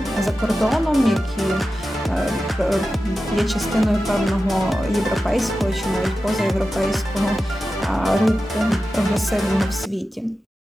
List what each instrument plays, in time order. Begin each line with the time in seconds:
Already playing: string section C3 D3 G3 D4 G4, downlifter
0.05 analog synth bass G1, synth pluck C4, supersaw synth D5, grand piano D6, open hi-hat, shaker
0.16 analog synth bass G1, supersaw synth C5 A5, grand piano A6, closed hi-hat, shaker
0.27 synth pluck D4, supersaw synth D5, grand piano D6, kick, closed hi-hat, shaker
0.39 synth pluck G4, supersaw synth D5 F5, grand piano F6, closed hi-hat, shaker
0.50 analog synth bass F1, supersaw synth D5, grand piano D6, open hi-hat, shaker
0.61 analog synth bass G1, supersaw synth D5, grand piano D6, closed hi-hat, shaker
0.72 synth pluck G3, supersaw synth D5, kick, clap, closed hi-hat, shaker
0.83 synth pluck C4, closed hi-hat, shaker
0.94 analog synth bass G1, synth pluck D4, supersaw synth D5, grand piano D6, open hi-hat, shaker
1.05 analog synth bass G2, synth pluck G4, supersaw synth D5, grand piano D6, closed hi-hat, shaker
1.16 string section D3 F3 A3 E4 F4, synth pluck A3, supersaw synth D5 F5, grand piano F6, kick, closed hi-hat, shaker
1.27 synth pluck D4, supersaw synth A4, grand piano A5, closed hi-hat, shaker
1.39 analog synth bass D2, synth pluck E4, supersaw synth A4, grand piano A5, open hi-hat, shaker
1.50 analog synth bass D2, supersaw synth D5 F5, grand piano F6, closed hi-hat, shaker
1.61 synth pluck F4, supersaw synth A4, grand piano A5, kick, clap, closed hi-hat, shaker
1.72 synth pluck A3, supersaw synth A4, grand piano A5, closed hi-hat, shaker
1.83 analog synth bass D2, synth pluck D4, open hi-hat, shaker
1.94 analog synth bass D2, supersaw synth A4, grand piano A5, closed hi-hat, shaker
2.05 synth pluck E4, supersaw synth A4, kick, closed hi-hat, shaker
2.16 synth pluck F4, supersaw synth E5 G5, grand piano G6, open hi-hat, shaker
2.27 analog synth bass C2, supersaw synth A4, grand piano A5, open hi-hat, shaker
2.39 analog synth bass D2, supersaw synth A4, grand piano A5, shaker
2.50 synth pluck A3, supersaw synth E5 G5, grand piano G6, kick, clap, closed hi-hat, shaker
2.61 synth pluck D4, supersaw synth A4, grand piano A5, closed hi-hat, shaker
2.72 analog synth bass D2, synth pluck E4, supersaw synth A4, grand piano A5, open hi-hat, shaker
2.83 analog synth bass D1, synth pluck F4, supersaw synth E5 G#5, grand piano G#6, shaker
2.94 string section B2 E3 G#3 G#4, synth pluck G#3, supersaw synth E4, grand piano E5, kick, closed hi-hat, shaker
3.05 synth pluck B3, supersaw synth E4, grand piano E5, closed hi-hat, shaker
3.16 analog synth bass E1, synth pluck E4, open hi-hat, shaker
3.27 analog synth bass E1, supersaw synth E4, grand piano E5, closed hi-hat, shaker
3.39 supersaw synth E4, synth pluck G#4, kick, clap, closed hi-hat, shaker
3.50 synth pluck G#3, supersaw synth G#4 F5, grand piano F6, closed hi-hat, shaker
3.61 analog synth bass E1, synth pluck B3, supersaw synth E4, grand piano E5, open hi-hat, shaker
3.72 analog synth bass E1, supersaw synth G#4 F5, grand piano F6, closed hi-hat, shaker
3.83 supersaw synth E4, synth pluck E4, grand piano E5, kick, closed hi-hat, shaker
3.94 supersaw synth G#4 E5, synth pluck G#4, grand piano E6, closed hi-hat, shaker
4.05 analog synth bass D1, supersaw synth E4, grand piano E5, open hi-hat, shaker
4.16 analog synth bass E1, supersaw synth E4, grand piano E5, synth pluck E5, closed hi-hat, shaker
4.27 supersaw synth E4, synth pluck G#4, kick, clap, closed hi-hat, shaker
4.39 synth pluck G#3, closed hi-hat, shaker
4.49 analog synth bass E1, supersaw synth E4, synth pluck G#4, grand piano E5, open hi-hat, shaker
4.61 analog synth bass E1, supersaw synth E4, synth pluck G#4, closed hi-hat, shaker
4.72 string section C3 E3 A3 B3, synth pluck A3, supersaw synth C5 A5, grand piano A6, kick, closed hi-hat, shaker
4.83 synth pluck B3, supersaw synth A4, grand piano A5, closed hi-hat, shaker
4.94 analog synth bass A1, synth pluck C4, supersaw synth A4, grand piano A5, open hi-hat, shaker
5.05 analog synth bass A1, supersaw synth C5 A5, grand piano A6, closed hi-hat, shaker
5.16 synth pluck E4, supersaw synth A4, grand piano A5, kick, clap, closed hi-hat, shaker
5.27 synth pluck A3, supersaw synth A4, grand piano A5, closed hi-hat, shaker
5.39 analog synth bass A1, synth pluck B3, open hi-hat, shaker
5.49 analog synth bass A1, supersaw synth A4, grand piano A5, closed hi-hat, shaker
5.61 synth pluck C4, supersaw synth A4, grand piano A5, kick, closed hi-hat, shaker
5.72 synth pluck E4, supersaw synth G5 B5, grand piano B6, open hi-hat, shaker
5.83 analog synth bass G1, supersaw synth A4, grand piano A5, open hi-hat, shaker
5.94 analog synth bass A1, supersaw synth A4, grand piano A5, closed hi-hat, shaker
6.05 synth pluck A3, supersaw synth G5 B5, grand piano B6, kick, clap, closed hi-hat, shaker
6.16 synth pluck B3, supersaw synth A4, grand piano A5, closed hi-hat, shaker
6.27 analog synth bass A1, synth pluck C4, supersaw synth A4, grand piano A5, open hi-hat, shaker
6.38 analog synth bass A2, synth pluck E4, supersaw synth A5 C6, grand piano C7, closed hi-hat, shaker
6.50 string section D3 G3 D4 G4, synth pluck G3, supersaw synth D5, grand piano D6, kick, closed hi-hat, shaker
6.61 synth pluck C4, supersaw synth D5, grand piano D6, closed hi-hat, shaker
6.72 analog synth bass G1, synth pluck D4, open hi-hat, shaker
6.83 analog synth bass G1, supersaw synth D5, grand piano D6, closed hi-hat, shaker
6.94 synth pluck G4, supersaw synth D5, kick, clap, closed hi-hat, shaker
7.05 synth pluck G3, supersaw synth C5 A5, grand piano A6, closed hi-hat, shaker
7.16 analog synth bass G1, synth pluck C4, supersaw synth D5, grand piano D6, open hi-hat, shaker
7.27 analog synth bass G1, supersaw synth C5 A5, grand piano A6, closed hi-hat, shaker
7.38 synth pluck D4, supersaw synth D5, grand piano D6, kick, closed hi-hat, shaker
7.49 synth pluck G4, supersaw synth D5 F5, grand piano F6, closed hi-hat, shaker
7.60 analog synth bass F1, supersaw synth D5, grand piano D6, open hi-hat, shaker
7.72 analog synth bass G1, supersaw synth D5, grand piano D6, closed hi-hat, shaker
7.83 synth pluck G3, supersaw synth D5, kick, clap, closed hi-hat, shaker
7.94 synth pluck C4, closed hi-hat, shaker
8.05 analog synth bass G1, synth pluck D4, supersaw synth D5, grand piano D6, open hi-hat, shaker
8.16 analog synth bass G2, synth pluck G4, supersaw synth D5, grand piano D6, closed hi-hat, shaker
8.27 string section F3 A3 E4 F4, synth pluck A3, supersaw synth D5 F5, grand piano F6, kick, closed hi-hat, shaker
8.38 synth pluck D4, supersaw synth A4, grand piano A5, closed hi-hat, shaker
8.50 analog synth bass D2, synth pluck E4, supersaw synth A4, grand piano A5, open hi-hat, shaker
8.61 analog synth bass D2, supersaw synth D5 F5, grand piano F6, closed hi-hat, shaker
8.72 synth pluck F4, supersaw synth A4, grand piano A5, kick, clap, closed hi-hat, shaker
8.83 synth pluck A3, supersaw synth A4, grand piano A5, closed hi-hat, shaker
8.94 analog synth bass D2, synth pluck D4, open hi-hat, shaker
9.05 analog synth bass D2, supersaw synth A4, grand piano A5, closed hi-hat, shaker
9.16 synth pluck E4, supersaw synth A4, kick, closed hi-hat, shaker
9.27 synth pluck F4, supersaw synth E5 G5, grand piano G6, open hi-hat, shaker
9.39 analog synth bass C2, supersaw synth A4, grand piano A5, open hi-hat, shaker
9.50 analog synth bass D2, supersaw synth A4, grand piano A5, closed hi-hat, shaker
9.61 synth pluck A3, supersaw synth E5 G5, grand piano G6, kick, clap, closed hi-hat, shaker
9.72 synth pluck D4, supersaw synth A4, grand piano A5, closed hi-hat, shaker